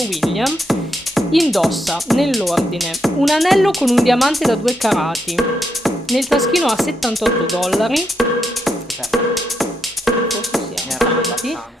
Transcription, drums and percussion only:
0.00 open hi-hat medium
0.13 shaker soft
0.23 kick loud
0.23 shaker soft
0.46 open hi-hat loud
0.60 shaker soft
0.70 kick loud
0.70 shaker soft
0.93 open hi-hat medium
1.07 open hi-hat soft
1.07 shaker medium
1.17 kick loud
1.17 shaker soft
1.40 open hi-hat medium
1.53 shaker soft
1.64 kick loud
1.64 shaker soft
1.87 open hi-hat medium
2.00 shaker soft
2.10 kick loud
2.10 shaker soft
2.34 open hi-hat loud
2.47 shaker soft
2.57 kick loud
2.57 shaker soft
2.81 open hi-hat medium
2.94 open hi-hat soft
2.94 shaker soft
3.04 kick loud
3.04 shaker soft
3.28 open hi-hat medium
3.41 shaker soft
3.51 kick loud
3.51 shaker soft
3.74 open hi-hat medium
3.88 shaker soft
3.98 kick loud
3.98 shaker soft
4.21 open hi-hat medium
4.35 shaker soft
4.45 kick loud
4.45 shaker soft
4.68 open hi-hat medium
4.82 open hi-hat soft
4.82 shaker soft
4.92 kick loud
4.92 shaker soft
5.15 open hi-hat medium
5.28 shaker soft
5.39 kick loud
5.39 cross-stick medium
5.39 shaker soft
5.62 open hi-hat medium
5.75 shaker soft
5.85 kick loud
5.85 shaker soft
6.09 open hi-hat medium
6.22 shaker soft
6.32 kick loud
6.32 cross-stick medium
6.32 shaker soft
6.56 open hi-hat medium
6.69 open hi-hat soft
6.69 shaker soft
6.79 kick loud
6.79 shaker soft
7.03 open hi-hat medium
7.16 shaker soft
7.26 kick loud
7.26 cross-stick medium
7.26 shaker soft
7.49 open hi-hat medium
7.63 shaker soft
7.73 kick loud
7.73 shaker soft
7.96 open hi-hat medium
8.10 shaker medium
8.20 kick loud
8.20 cross-stick medium
8.20 shaker soft
8.43 open hi-hat medium
8.57 open hi-hat soft
8.57 shaker medium
8.67 kick loud
8.67 shaker soft
8.90 open hi-hat medium
9.03 shaker medium
9.14 kick loud
9.14 cross-stick medium
9.14 shaker soft
9.37 open hi-hat medium
9.50 shaker medium
9.60 kick loud
9.60 shaker soft
9.84 open hi-hat medium
9.97 shaker medium
10.07 kick loud
10.07 cross-stick medium
10.07 shaker soft
10.31 open hi-hat medium
10.44 open hi-hat soft
10.44 shaker medium
10.54 kick loud
10.54 shaker soft
10.78 open hi-hat medium
10.91 shaker medium
11.01 kick loud
11.01 cross-stick loud
11.01 shaker soft
11.25 open hi-hat medium
11.38 shaker medium

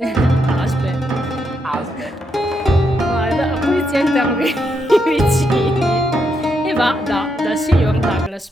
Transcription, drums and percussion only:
0.01 tombak ka soft
0.17 tombak dum medium
0.17 frame drum medium
0.33 tombak ka soft
0.49 tombak tek medium
0.49 frame drum medium
0.80 tombak ka soft
1.10 tombak tek medium
1.10 frame drum medium
1.28 tombak ka soft
1.43 tombak ka soft
1.74 tombak tek medium
1.74 frame drum medium
2.05 tombak tek medium
2.13 tombak ka medium
2.21 tombak tek medium
2.29 tombak ka medium
2.36 tombak tek medium
2.44 tombak ka medium
2.52 tombak tek medium
2.60 tombak ka medium
2.67 frame drum medium
2.67 tombak dum medium
2.84 tombak ka soft
2.99 tombak tek medium
2.99 frame drum medium
3.61 tombak tek medium
3.61 frame drum medium
4.24 tombak tek medium
4.24 frame drum medium
4.57 tombak ka soft
5.04 tombak ka soft
5.19 tombak dum medium
5.19 frame drum medium
5.35 tombak ka soft
5.50 tombak tek medium
5.50 frame drum medium
6.14 tombak tek medium
6.14 frame drum medium
6.76 tombak tek medium
6.76 frame drum medium
7.09 tombak ka soft
7.57 tombak ka soft
7.72 tombak dum loud
7.72 frame drum medium
7.88 tombak ka soft
8.04 tombak tek medium
8.04 frame drum medium

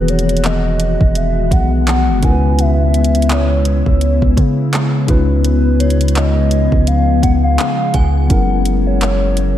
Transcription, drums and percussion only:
0.08 closed hi-hat medium
0.19 closed hi-hat medium
0.29 closed hi-hat medium
0.37 closed hi-hat medium
0.44 clap loud
0.44 closed hi-hat medium
0.80 closed hi-hat medium
1.01 kick medium
1.15 closed hi-hat medium
1.51 kick loud
1.51 closed hi-hat medium
1.87 clap loud
1.87 closed hi-hat medium
2.23 kick loud
2.23 closed hi-hat medium
2.59 closed hi-hat medium
2.94 closed hi-hat medium
3.04 closed hi-hat medium
3.15 closed hi-hat medium
3.22 closed hi-hat medium
3.30 clap loud
3.30 closed hi-hat medium
3.65 closed hi-hat medium
3.86 kick medium
4.01 closed hi-hat medium
4.22 kick medium
4.37 kick medium
4.37 closed hi-hat medium
4.73 clap loud
4.73 closed hi-hat medium
5.08 kick loud
5.08 closed hi-hat medium
5.45 closed hi-hat medium
5.80 closed hi-hat medium
5.90 closed hi-hat medium
6.01 closed hi-hat medium
6.08 closed hi-hat medium
6.15 clap loud
6.15 closed hi-hat medium
6.51 closed hi-hat medium
6.72 kick loud
6.87 closed hi-hat medium
7.23 kick medium
7.23 closed hi-hat medium
7.58 clap loud
7.58 closed hi-hat medium
7.94 kick medium
7.94 closed hi-hat medium
8.30 kick loud
8.30 closed hi-hat medium
8.65 closed hi-hat medium
9.01 clap loud
9.01 closed hi-hat medium
9.37 closed hi-hat medium

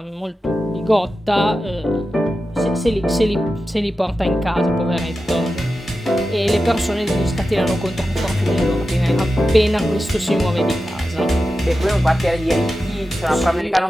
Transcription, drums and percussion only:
4.98 ride soft
5.16 ride soft
5.28 hi-hat pedal soft
5.28 ride medium
5.46 ride soft
5.58 ride medium
5.88 hi-hat pedal soft
5.88 ride medium
6.06 ride soft
6.17 ride soft
6.48 hi-hat pedal medium
6.48 ride medium
6.65 ride soft
6.77 ride medium
7.07 hi-hat pedal soft
7.07 ride medium
7.25 kick soft
7.38 ride soft
7.67 hi-hat pedal medium
7.67 ride medium
7.86 ride soft
7.98 ride medium
8.16 snare soft
8.28 hi-hat pedal soft
8.28 ride medium
8.46 ride soft
8.58 ride soft
8.88 hi-hat pedal medium
8.88 ride medium
9.06 ride soft
9.19 ride medium
9.48 hi-hat pedal medium
9.48 ride soft
9.66 ride soft
9.78 ride medium
10.09 hi-hat pedal soft
10.09 ride medium
10.27 ride soft
10.40 ride soft
10.70 hi-hat pedal soft
10.70 ride medium
10.88 ride soft
10.99 ride soft
11.29 hi-hat pedal medium
11.29 ride medium
11.59 ride medium
11.69 snare soft
11.80 snare soft
11.89 hi-hat pedal soft
11.89 ride medium
12.07 ride soft
12.20 ride medium
12.50 hi-hat pedal soft
12.50 ride medium
12.69 ride medium
13.11 hi-hat pedal medium
13.11 ride medium
13.41 ride medium

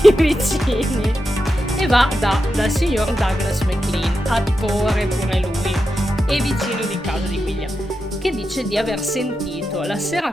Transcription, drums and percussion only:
0.07 closed hi-hat medium
0.07 shaker soft
0.19 kick loud
0.19 closed hi-hat medium
0.19 shaker soft
0.29 closed hi-hat medium
0.29 shaker soft
0.40 open hi-hat loud
0.40 high bongo soft
0.40 shaker loud
0.51 closed hi-hat medium
0.51 shaker soft
0.61 kick loud
0.61 clap loud
0.61 closed hi-hat medium
0.61 shaker medium
0.72 closed hi-hat medium
0.72 high bongo medium
0.82 open hi-hat loud
0.82 shaker medium
0.94 closed hi-hat medium
0.94 shaker soft
1.04 kick loud
1.04 closed hi-hat medium
1.04 shaker medium
1.15 closed hi-hat medium
1.15 high bongo soft
1.15 shaker soft
1.26 open hi-hat loud
1.26 shaker loud
1.36 closed hi-hat medium
1.36 shaker soft
1.47 kick loud
1.47 clap loud
1.47 closed hi-hat medium
1.47 shaker medium
1.58 closed hi-hat medium
1.58 high bongo soft
1.58 shaker soft
1.69 open hi-hat loud
1.69 shaker medium
1.79 closed hi-hat medium
1.79 shaker soft
1.90 kick loud
1.90 closed hi-hat medium
1.90 high bongo medium
1.90 shaker soft
2.01 closed hi-hat medium
2.01 shaker soft
2.11 open hi-hat loud
2.11 shaker medium
2.22 closed hi-hat medium
2.22 shaker soft
2.33 kick loud
2.33 clap loud
2.33 closed hi-hat medium
2.33 high bongo soft
2.33 shaker medium
2.44 closed hi-hat medium
2.54 open hi-hat loud
2.54 shaker medium
2.65 closed hi-hat medium
2.65 shaker soft
2.76 kick loud
2.76 closed hi-hat medium
2.76 high bongo soft
2.76 shaker medium
2.86 closed hi-hat medium
2.86 shaker soft
2.97 open hi-hat loud
2.97 shaker loud
3.08 closed hi-hat medium
3.08 high bongo medium
3.08 shaker soft
3.19 kick loud
3.19 clap loud
3.19 closed hi-hat medium
3.19 shaker medium
3.29 clap soft
3.29 closed hi-hat medium
3.29 shaker soft
3.40 open hi-hat loud
3.40 shaker medium
3.51 closed hi-hat medium
3.51 high bongo soft
3.51 shaker soft
3.61 kick loud
3.61 closed hi-hat medium
3.61 shaker soft
3.72 closed hi-hat medium
3.72 shaker soft
3.83 open hi-hat loud
3.83 shaker loud
3.94 closed hi-hat medium
3.94 high bongo soft
4.04 kick loud
4.04 clap loud
4.04 closed hi-hat medium
4.04 shaker soft
4.15 closed hi-hat medium
4.26 open hi-hat medium
4.26 high bongo medium
4.26 shaker medium
4.36 closed hi-hat medium
4.36 shaker soft
4.47 kick loud
4.47 closed hi-hat medium
4.47 shaker medium
4.58 closed hi-hat medium
4.58 shaker soft
4.68 open hi-hat loud
4.68 high bongo soft
4.68 shaker medium
4.79 closed hi-hat medium
4.79 shaker soft
4.90 kick loud
4.90 clap loud
4.90 closed hi-hat medium
4.90 shaker medium
5.01 closed hi-hat medium
5.01 shaker soft
5.11 open hi-hat loud
5.11 high bongo soft
5.11 shaker medium
5.22 closed hi-hat medium
5.22 shaker soft
5.33 kick loud
5.33 closed hi-hat medium
5.33 shaker medium
5.43 closed hi-hat medium
5.43 high bongo medium
5.43 shaker soft
5.54 open hi-hat loud
5.54 shaker loud
5.65 open hi-hat medium
5.65 shaker soft
5.76 kick loud
5.76 clap loud
5.76 shaker medium
5.86 closed hi-hat medium
5.86 high bongo soft
5.86 shaker soft
5.97 open hi-hat loud
5.97 shaker medium
6.08 closed hi-hat medium
6.08 shaker soft
6.18 kick loud
6.18 closed hi-hat medium
6.18 shaker medium
6.29 closed hi-hat medium
6.29 high bongo soft
6.29 shaker soft
6.40 open hi-hat loud
6.40 shaker medium
6.51 closed hi-hat medium
6.51 shaker soft
6.61 clap loud
6.61 closed hi-hat medium
6.61 high bongo medium
6.61 shaker medium
6.72 clap soft
6.72 closed hi-hat medium
6.72 shaker soft
6.82 open hi-hat loud
6.82 shaker loud
6.94 closed hi-hat medium
6.94 shaker soft
7.04 crash medium
7.04 shaker medium
7.15 shaker soft
7.26 shaker medium
7.36 shaker soft
7.47 shaker medium
7.69 shaker medium
7.80 shaker soft
7.90 shaker medium
8.01 shaker soft
8.11 shaker medium
8.22 shaker soft
8.33 shaker medium
8.43 shaker soft
8.55 shaker medium
8.65 shaker soft
8.76 shaker medium
8.86 shaker soft
8.97 shaker medium
9.08 shaker soft
9.20 shaker soft
9.40 shaker medium
9.51 shaker soft
9.62 shaker soft
9.73 shaker soft
9.84 shaker medium
9.94 shaker soft
10.04 shaker soft
10.15 shaker soft

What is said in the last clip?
vicini e va da- dal signor Douglas McLean, attore pure lui, e vicino di casa di William, che dice di aver sentito la sera